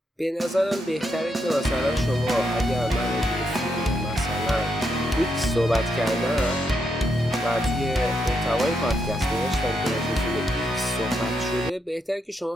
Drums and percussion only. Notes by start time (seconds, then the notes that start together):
0.40 snare
0.71 snare
1.03 snare
1.35 snare
1.50 snare
1.65 kick, open hi-hat
1.97 kick, open hi-hat
2.28 snare, open hi-hat
2.60 kick, open hi-hat
2.92 kick, open hi-hat
3.23 kick, open hi-hat
3.54 snare, open hi-hat
3.86 kick, open hi-hat
4.18 kick, open hi-hat
4.49 kick, open hi-hat
4.81 snare, open hi-hat
5.12 kick, open hi-hat
5.44 kick, open hi-hat
5.75 kick, open hi-hat
6.06 snare, open hi-hat
6.38 kick, crash
6.70 kick
7.01 kick, open hi-hat
7.33 snare, open hi-hat
7.64 kick, open hi-hat
7.96 kick, open hi-hat
8.27 kick, open hi-hat
8.59 snare, open hi-hat
8.91 kick, open hi-hat
9.22 kick, open hi-hat
9.54 kick, open hi-hat
9.85 snare, open hi-hat
10.16 kick, open hi-hat
10.48 kick, open hi-hat
10.80 open hi-hat
11.11 snare, open hi-hat
11.43 open hi-hat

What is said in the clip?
به نظرم بهتره که مثلا شما اگر من راجع به فیلم مثلا X صحبت کردم و توی محتوای پادکست نوشتم که راجع به فیلم X صحبت شده بهتره که شما